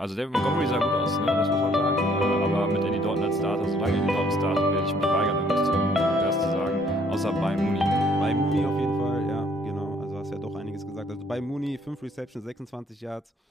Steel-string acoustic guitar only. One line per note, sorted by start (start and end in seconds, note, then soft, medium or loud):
0.36 1.29 G2 soft
0.36 0.81 D3 soft
0.36 1.05 B3 soft
0.36 0.59 D4 soft
0.36 1.51 G4 soft
0.60 1.97 D4 soft
0.83 1.74 D3 soft
1.06 1.98 B3 soft
1.30 1.97 G2 soft
1.52 2.00 G4 soft
1.75 1.98 D3 soft
1.97 2.93 G2 soft
1.97 2.44 E3 soft
1.97 2.70 G3 soft
1.97 2.22 B3 soft
1.97 3.16 G4 soft
2.22 3.85 B3 soft
2.45 3.38 E3 soft
2.70 3.63 G3 soft
2.93 3.83 G2 soft
3.16 3.88 G4 soft
3.39 3.83 E3 soft
3.64 3.87 G3 soft
3.85 4.77 G2 medium
3.85 4.31 D3 soft
3.85 4.55 B3 soft
3.85 4.09 D4 soft
3.85 5.02 G4 soft
4.10 5.69 D4 soft
4.32 5.24 D3 soft
4.56 5.48 B3 soft
4.78 5.69 G2 soft
5.03 5.99 G4 soft
5.26 5.95 D3 soft
5.49 5.69 B3 soft
5.73 5.93 G2 medium
5.73 5.93 B3 soft
5.97 6.42 C3 medium
5.97 6.41 E3 soft
5.97 6.65 G3 soft
5.97 6.19 C4 soft
5.97 7.12 E4 soft
6.20 7.80 C4 soft
6.42 7.34 E3 soft
6.67 7.57 G3 soft
6.88 7.78 G2 soft
7.13 7.82 E4 soft
7.36 7.79 E3 soft
7.58 7.91 G3 soft
7.80 11.36 G2 soft
7.86 11.41 D3 soft
7.91 8.51 B3 soft
7.96 8.57 D4 soft
8.01 8.51 G4 soft
8.51 12.07 G4 soft
8.57 12.12 B4 soft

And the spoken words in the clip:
Also David Montgomery sah gut aus, ne? das muss man sagen. Äh, aber mit Andy Dalton als Starter, solange Andy Dalton startet, werde ich mich weigern, irgendwas zu den äh, Bears zu sagen, außer bei Mooney. Bei Mooney auf jeden Fall, ja, genau. Also hast ja doch einiges gesagt. Also bei Mooney 5 Receptions, 26 Yards.